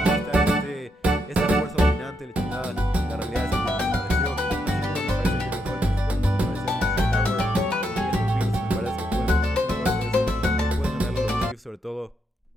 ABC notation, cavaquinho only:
X:1
M:4/4
L:1/16
Q:1/4=104
K:G
V:1 name="Cavaquinho"
[FAd] z [FAd] [FAd] z3 [FAd] z [FAd] [FAd] z [FAd] z3 | [DGBf] [GBf] z [GBf] [DGBf]3 [GBf] [DGBf] [GBf] z [GBf]2 [GBf] [DGBf] [GBf] | [EGBd] [GBd] z [GBd] [EGBd]3 [GBd] [EGBd] [GBd] z [GBd]2 [GBd] [EGBd] [GBd] | [EA^cg] [Acg] z [Acg] [EAcg]3 [Acg] [EAcg] [Acg] z [Acg]2 [Acg] [EAcg] [Acg] |
[FAcd] [Acd] z [Acd] [FAcd]3 [Acd] [FAcd] [Acd] z [Acd]2 [Acd] [FAcd] [Acd] |]